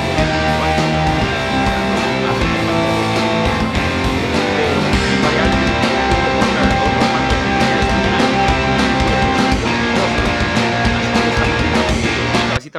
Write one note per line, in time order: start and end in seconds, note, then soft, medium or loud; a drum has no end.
0.00 0.13 F1 medium
0.00 0.17 F2 medium
0.00 0.17 C3 medium
0.00 0.18 F3 loud
0.00 0.17 E4 medium
0.00 0.15 E5 loud
0.16 0.29 D#2 loud
0.16 1.20 D#3 medium
0.16 1.21 A#3 medium
0.16 0.24 D#4 medium
0.16 0.21 D#5 medium
0.16 kick loud
0.16 crash medium
0.20 1.22 D#4 loud
0.30 0.43 D#2 loud
0.30 0.61 G4 medium
0.30 0.59 G5 loud
0.47 0.58 D#2 medium
0.47 open hi-hat medium
0.60 0.73 D#2 medium
0.60 1.18 G4 medium
0.60 1.18 G5 medium
0.77 0.88 D#2 medium
0.77 snare loud
0.77 open hi-hat medium
0.92 1.03 D#2 medium
1.07 1.18 C2 loud
1.07 kick medium
1.07 open hi-hat medium
1.19 1.32 C2 medium
1.19 2.39 C3 medium
1.19 2.40 G3 loud
1.19 1.35 F4 medium
1.19 1.32 F5 medium
1.19 kick medium
1.24 2.41 C4 loud
1.33 1.64 E4 medium
1.33 1.62 E5 medium
1.33 open hi-hat medium
1.38 1.48 C2 loud
1.51 1.62 C2 loud
1.63 1.77 C2 medium
1.63 1.94 E4 medium
1.63 1.92 E5 medium
1.63 kick medium
1.63 open hi-hat medium
1.82 1.92 C2 medium
1.93 2.07 C2 medium
1.93 2.24 E4 medium
1.93 2.22 E5 loud
1.93 open hi-hat medium
1.97 snare loud
2.10 2.21 C2 medium
2.24 2.37 A#1 medium
2.24 2.54 C4 medium
2.24 2.52 C5 loud
2.24 open hi-hat medium
2.40 2.52 A1 medium
2.40 3.58 A2 medium
2.40 3.59 E3 loud
2.40 3.60 A3 loud
2.40 kick medium
2.53 2.67 A1 medium
2.53 2.70 C4 medium
2.53 2.68 C5 medium
2.53 open hi-hat medium
2.68 2.81 A1 loud
2.68 2.99 E4 medium
2.68 2.99 E5 loud
2.86 2.97 A1 medium
2.86 open hi-hat medium
3.00 3.12 A1 medium
3.00 3.43 E4 medium
3.00 3.46 E5 loud
3.15 3.27 A1 loud
3.15 snare loud
3.15 open hi-hat medium
3.32 3.41 A1 loud
3.45 3.56 G1 loud
3.45 3.73 C4 medium
3.45 3.72 C5 loud
3.45 kick medium
3.45 open hi-hat medium
3.60 3.71 A1 medium
3.60 kick medium
3.73 3.85 F1 medium
3.73 4.32 F2 loud
3.73 4.33 C3 loud
3.73 4.34 F3 medium
3.73 3.87 C4 medium
3.73 3.85 C5 medium
3.73 kick medium
3.73 open hi-hat medium
3.87 4.00 F1 loud
3.87 4.16 C4 medium
3.87 4.17 C5 medium
4.04 4.15 F1 loud
4.04 kick medium
4.04 open hi-hat medium
4.18 4.29 F1 medium
4.18 4.74 B3 medium
4.18 4.74 B4 medium
4.32 4.44 G1 medium
4.32 4.92 G2 medium
4.32 4.92 D3 medium
4.32 4.92 G3 loud
4.32 snare loud
4.32 open hi-hat medium
4.49 4.59 G1 loud
4.64 4.74 F1 loud
4.64 open hi-hat medium
4.79 4.89 G1 medium
4.79 snare medium
4.93 5.07 C2 medium
4.93 5.24 C3 loud
4.93 5.24 G3 loud
4.93 5.21 A#3 medium
4.93 5.23 C4 loud
4.93 5.22 A#4 medium
4.93 kick loud
4.93 crash loud
4.93 crash medium
5.08 5.22 C2 loud
5.22 5.37 C2 medium
5.22 5.51 C3 medium
5.22 5.52 G3 medium
5.22 5.36 C4 medium
5.22 5.53 C4 loud
5.22 5.38 C5 loud
5.22 snare loud
5.22 crash medium
5.38 5.52 C2 loud
5.38 5.52 E4 medium
5.38 5.52 E5 loud
5.45 kick loud
5.52 5.66 C2 medium
5.52 5.83 C3 loud
5.52 5.82 G3 loud
5.52 5.82 C4 loud
5.52 5.94 E4 medium
5.52 5.99 E5 loud
5.52 kick medium
5.52 crash medium
5.67 5.81 A#2 medium
5.67 kick medium
5.82 5.96 C3 loud
5.82 6.10 C3 medium
5.82 6.11 G3 medium
5.82 6.11 C4 medium
5.82 snare loud
5.82 crash medium
5.97 6.11 C2 medium
5.97 6.11 D4 medium
5.97 6.13 D5 medium
6.11 6.25 C2 loud
6.11 6.41 C3 medium
6.11 6.41 G3 loud
6.11 6.40 C4 loud
6.11 6.25 C4 medium
6.11 6.25 C5 medium
6.11 kick loud
6.11 crash medium
6.26 6.40 C2 medium
6.26 7.11 C4 medium
6.26 7.11 C5 loud
6.41 6.55 C2 medium
6.41 6.69 C3 medium
6.41 6.70 G3 medium
6.41 6.70 C4 loud
6.41 snare loud
6.41 crash medium
6.56 6.70 C2 medium
6.63 kick loud
6.70 6.84 C2 medium
6.70 7.00 C3 loud
6.70 7.00 G3 loud
6.70 7.00 C4 loud
6.70 kick loud
6.70 crash medium
6.85 6.99 A#2 loud
6.85 kick medium
7.00 7.14 C3 loud
7.00 7.28 C3 medium
7.00 7.29 G3 medium
7.00 7.30 C4 medium
7.00 snare loud
7.00 crash medium
7.16 7.29 C2 loud
7.29 7.44 C2 loud
7.29 7.59 C3 loud
7.29 7.59 G3 loud
7.29 7.58 C4 loud
7.29 kick loud
7.29 crash medium
7.46 7.60 C2 loud
7.60 7.74 C2 medium
7.60 7.88 C3 medium
7.60 7.88 G3 medium
7.60 7.89 C4 loud
7.60 7.74 D4 medium
7.60 7.76 D5 loud
7.60 snare loud
7.60 crash medium
7.76 7.89 C2 loud
7.76 7.89 C4 medium
7.76 7.91 C5 medium
7.82 kick loud
7.89 8.03 C2 medium
7.89 8.19 C3 loud
7.89 8.18 G3 loud
7.89 8.17 C4 loud
7.89 8.03 E4 medium
7.89 8.06 E5 loud
7.89 kick loud
7.89 crash medium
8.04 8.18 A#2 loud
8.04 8.19 F4 medium
8.04 8.20 F5 medium
8.04 kick medium
8.18 8.32 C3 loud
8.18 8.46 C3 medium
8.18 8.47 G3 medium
8.18 8.47 C4 loud
8.18 8.47 G4 loud
8.18 8.48 G5 loud
8.18 snare loud
8.18 crash medium
8.33 8.47 C2 loud
8.47 8.62 C2 medium
8.47 8.77 C3 loud
8.47 8.77 G3 loud
8.47 8.76 C4 loud
8.47 8.76 E4 medium
8.47 8.76 E5 medium
8.47 kick loud
8.47 crash medium
8.63 8.77 C2 loud
8.77 8.92 C2 medium
8.77 9.06 C3 medium
8.77 9.06 G3 medium
8.77 9.07 C4 medium
8.77 8.92 D4 medium
8.77 8.94 D5 loud
8.77 snare loud
8.77 crash medium
8.92 9.06 C2 loud
8.92 9.49 C4 medium
8.92 9.49 C5 medium
9.00 kick loud
9.07 9.21 C2 medium
9.07 9.36 C3 loud
9.07 9.35 G3 loud
9.07 9.34 C4 loud
9.07 kick loud
9.07 crash medium
9.22 9.36 A#2 loud
9.22 kick loud
9.36 9.51 C3 medium
9.36 9.51 C3 loud
9.36 9.51 G3 medium
9.36 9.50 C4 loud
9.36 snare loud
9.36 crash medium
9.51 9.65 A#1 loud
9.51 kick loud
9.51 crash loud
9.65 9.80 A#1 medium
9.65 9.95 A#2 medium
9.65 9.94 F3 loud
9.65 9.93 A#3 loud
9.65 10.22 A#3 medium
9.65 10.22 A#4 medium
9.65 crash medium
9.81 9.95 A#1 loud
9.94 10.10 A#1 loud
9.94 10.23 A#2 medium
9.94 10.24 F3 medium
9.94 10.24 A#3 loud
9.94 snare loud
9.94 crash medium
10.11 10.25 A#1 medium
10.18 kick loud
10.24 10.40 A#1 medium
10.24 10.55 A#2 loud
10.24 10.54 F3 loud
10.24 10.54 A#3 loud
10.24 10.82 D4 medium
10.24 10.82 D5 loud
10.24 kick loud
10.24 crash medium
10.40 10.54 G2 loud
10.40 kick medium
10.55 10.69 A#2 loud
10.55 10.83 A#2 medium
10.55 10.84 F3 medium
10.55 10.84 A#3 medium
10.55 snare loud
10.55 crash medium
10.70 10.84 A#1 medium
10.84 10.99 A#1 loud
10.84 11.14 A#2 loud
10.84 11.13 F3 loud
10.84 11.12 A#3 loud
10.84 10.99 A#3 medium
10.84 10.98 A#4 medium
10.84 kick loud
10.84 crash medium
11.00 11.14 A#1 loud
11.00 11.85 A#3 medium
11.00 11.85 A#4 loud
11.13 11.29 A#1 medium
11.13 11.42 A#2 medium
11.13 11.42 F3 medium
11.13 11.43 A#3 medium
11.13 snare loud
11.13 crash medium
11.30 11.44 A#1 loud
11.37 kick loud
11.43 11.58 A#1 medium
11.43 11.72 A#2 loud
11.43 11.73 F3 loud
11.43 11.73 A#3 loud
11.43 kick medium
11.43 crash medium
11.59 11.73 E2 loud
11.59 kick medium
11.73 11.88 D#2 loud
11.73 11.88 D#3 loud
11.73 11.88 A#3 loud
11.73 11.88 D#4 loud
11.73 snare loud
11.73 crash medium
11.89 12.03 F1 loud
11.89 kick loud
11.89 crash loud
12.04 12.18 A#1 loud
12.04 12.33 A#2 loud
12.04 12.32 F3 loud
12.04 12.31 A#3 loud
12.04 crash medium
12.19 12.32 A#1 loud
12.33 12.47 A#1 loud
12.33 12.57 A#2 medium
12.33 12.57 F3 medium
12.33 12.57 A#3 loud
12.33 12.57 D4 medium
12.33 12.57 D5 medium
12.33 snare loud
12.33 crash medium
12.49 12.57 A#1 medium